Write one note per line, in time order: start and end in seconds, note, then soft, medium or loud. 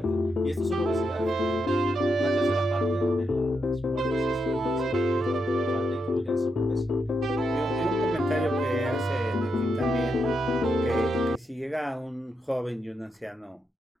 0.04 1.63 F2 medium
0.04 0.28 A3 medium
0.04 0.28 E4 medium
0.04 0.28 F4 medium
0.04 0.28 G4 medium
0.36 0.47 A3 medium
0.36 0.47 E4 medium
0.36 0.47 F4 medium
0.36 0.47 A4 medium
0.57 0.72 A3 medium
0.57 0.72 E4 medium
0.57 0.72 F4 medium
0.57 0.72 G4 medium
0.72 0.85 G4 medium
0.78 1.04 A3 medium
0.78 1.04 E4 medium
0.78 1.04 F4 medium
0.78 1.04 G4 medium
0.86 1.63 C4 medium
0.86 1.25 E4 medium
0.86 1.25 A4 medium
1.19 1.29 A3 medium
1.19 1.29 E4 medium
1.19 1.29 F4 medium
1.19 1.29 A4 medium
1.26 1.64 E4 medium
1.26 1.64 A4 medium
1.26 1.64 C5 medium
1.39 1.58 A3 medium
1.39 1.58 E4 medium
1.39 1.58 F4 medium
1.39 1.58 A4 medium
1.66 2.44 G2 medium
1.66 1.91 C4 medium
1.66 1.90 D4 medium
1.66 1.93 F4 medium
1.66 1.91 F4 medium
1.66 1.91 G4 medium
1.66 1.92 C5 medium
1.94 3.12 F4 medium
1.94 3.17 D5 loud
2.00 2.10 C4 medium
2.00 2.10 D4 medium
2.00 2.10 F4 medium
2.00 2.10 G4 medium
2.21 2.35 C4 medium
2.21 2.36 D4 medium
2.21 2.36 F4 medium
2.21 2.36 G4 medium
2.41 2.48 C4 medium
2.41 2.48 D4 medium
2.41 2.48 F4 medium
2.41 2.48 G4 medium
2.48 3.26 G2 medium
2.81 2.91 B3 medium
2.81 2.91 E4 medium
2.81 2.91 F4 medium
2.81 2.91 A4 medium
3.01 3.21 B3 medium
3.01 3.21 E4 medium
3.01 3.21 F4 medium
3.01 3.21 A4 medium
3.29 4.88 C2 medium
3.29 4.88 C3 medium
3.29 3.53 C4 medium
3.29 3.53 E4 medium
3.29 3.53 G4 medium
3.29 3.53 A4 medium
3.63 3.73 C4 medium
3.63 3.73 E4 medium
3.63 3.73 G4 medium
3.63 3.73 C5 medium
3.84 3.99 C4 medium
3.84 3.99 E4 medium
3.84 3.99 G4 medium
3.84 3.99 C5 medium
3.98 4.11 C5 medium
4.05 4.30 C4 medium
4.05 4.30 E4 medium
4.05 4.30 G4 medium
4.05 4.30 A4 medium
4.12 4.89 E4 medium
4.12 4.51 A4 medium
4.12 4.50 C5 medium
4.46 4.55 C4 medium
4.46 4.55 E4 medium
4.46 4.55 G4 medium
4.46 4.55 A4 medium
4.53 4.79 A4 medium
4.65 4.84 C4 medium
4.65 4.84 E4 medium
4.65 4.84 G4 medium
4.65 4.84 B4 medium
4.79 4.93 C5 medium
4.92 6.51 G2 medium
4.92 5.16 C4 medium
4.92 5.16 F4 medium
4.92 5.31 F4 medium
4.92 5.16 G4 medium
4.92 5.16 A4 medium
4.92 5.32 A4 medium
4.92 5.18 C5 loud
5.20 5.32 D5 loud
5.26 5.36 C4 medium
5.26 5.36 F4 medium
5.26 5.36 G4 medium
5.26 5.36 B4 medium
5.33 6.10 F4 medium
5.33 6.11 A4 medium
5.33 6.11 D5 medium
5.47 5.62 C4 medium
5.47 5.62 F4 medium
5.47 5.62 G4 medium
5.47 5.62 B4 medium
5.67 5.93 C4 medium
5.67 5.93 F4 medium
5.67 5.93 G4 medium
5.67 5.93 B4 medium
6.08 6.18 C4 medium
6.08 6.18 F4 medium
6.08 6.18 G4 medium
6.08 6.18 A4 medium
6.28 6.47 C4 medium
6.28 6.47 F4 medium
6.28 6.47 G4 medium
6.28 6.47 C5 medium
6.56 8.14 A1 medium
6.56 8.14 A2 medium
6.56 6.80 C4 medium
6.56 6.80 E4 medium
6.56 6.79 G4 medium
6.56 6.80 A4 medium
6.89 6.99 C4 medium
6.89 6.99 E4 medium
6.89 6.99 G4 medium
6.89 6.99 A4 medium
7.09 7.24 C4 medium
7.09 7.24 E4 medium
7.09 7.24 G4 medium
7.09 7.24 C5 medium
7.23 7.36 G4 medium
7.29 7.55 C4 medium
7.29 7.55 E4 medium
7.29 7.55 G4 medium
7.29 7.55 B4 medium
7.37 8.15 C4 medium
7.37 8.15 E4 medium
7.37 8.18 A4 loud
7.71 7.80 C4 medium
7.71 7.81 E4 medium
7.71 7.80 G4 medium
7.71 7.81 C5 medium
7.91 8.10 C4 medium
7.91 8.10 E4 medium
7.91 8.10 G4 medium
7.91 8.10 A4 medium
8.18 8.96 G2 medium
8.18 8.42 C4 medium
8.18 8.97 C4 medium
8.18 8.42 D4 medium
8.18 8.85 D4 medium
8.18 8.42 F4 medium
8.18 8.45 F4 medium
8.18 8.42 G4 medium
8.45 8.59 G4 medium
8.52 8.62 C4 medium
8.52 8.62 D4 medium
8.52 8.62 F4 medium
8.52 8.62 A4 medium
8.58 8.85 C5 loud
8.73 8.87 C4 medium
8.73 8.87 D4 medium
8.73 8.87 F4 medium
8.73 8.87 G4 medium
8.84 9.40 D4 medium
8.84 9.40 F4 medium
8.84 9.62 B4 loud
8.92 9.00 C4 medium
8.92 9.00 D4 medium
8.92 9.00 F4 medium
8.92 9.00 A4 medium
9.00 9.77 G2 medium
9.33 9.43 A3 medium
9.33 9.43 B3 medium
9.33 9.43 F4 medium
9.33 9.43 G4 medium
9.41 9.79 D4 medium
9.41 9.79 F4 medium
9.41 9.79 A4 medium
9.53 9.72 A3 medium
9.53 9.72 B3 medium
9.53 9.72 F4 medium
9.53 9.73 G4 medium
9.80 10.58 C2 medium
9.80 10.58 C3 medium
9.80 10.04 B3 medium
9.80 10.58 B3 medium
9.80 10.04 C4 medium
9.80 10.04 E4 medium
9.80 10.22 E4 medium
9.80 10.04 G4 medium
9.80 10.22 G4 loud
9.80 10.04 B4 medium
10.13 10.32 B3 medium
10.13 10.32 C4 medium
10.13 10.31 E4 medium
10.13 10.32 G4 medium
10.13 10.32 A4 medium
10.23 10.60 E4 medium
10.23 10.60 G4 medium
10.23 10.63 B4 medium
10.48 10.56 B3 medium
10.48 10.56 C4 medium
10.48 10.56 E4 medium
10.48 10.56 G4 medium
10.48 10.56 B4 medium
10.62 11.36 E2 medium
10.62 11.36 E3 medium
10.62 10.85 A#3 medium
10.62 10.86 C4 medium
10.62 10.88 C4 medium
10.62 10.85 E4 medium
10.62 10.86 G4 medium
10.62 10.89 A4 medium
10.62 10.86 A#4 medium
10.89 11.36 A#3 medium
10.89 11.36 C4 medium
10.89 11.36 G4 loud
10.94 11.05 A#3 medium
10.94 11.04 C4 medium
10.94 11.04 E4 medium
10.94 11.05 G4 medium
10.94 11.05 A#4 medium
11.15 11.34 A#3 medium
11.15 11.34 C4 medium
11.15 11.34 E4 medium
11.15 11.34 G4 medium
11.15 11.34 A#4 medium